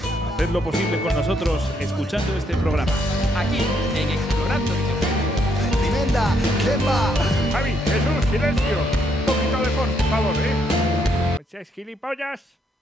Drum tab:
CC |----------------|x---------------|----------------|----------------|
RD |----------------|--x-x-x-x-x-x-x-|x-x-x-x-x-x-x-x-|x-x-x-x-x-x-x-x-|
HH |x-x-x-x-x-x-----|----------------|----------------|----------------|
SD |----o----o--o---|--o-o-------o---|--o-o-------o---|----o-------o---|
T2 |--------------o-|----------------|----------------|----------------|
FT |---------------o|----------------|----------------|----------------|
BD |--o---o-o-------|o-o-----o-----o-|o-o-----o-----o-|o-o-----o-----o-|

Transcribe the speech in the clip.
haced lo posible con nosotros escuchando este programa. Aquí, en Explorando Videojuegos. Tremenda. ¿Quién va? Javi, Jesús, silencio. Un poquito de por favor, ¿eh? Pues es gilipollas.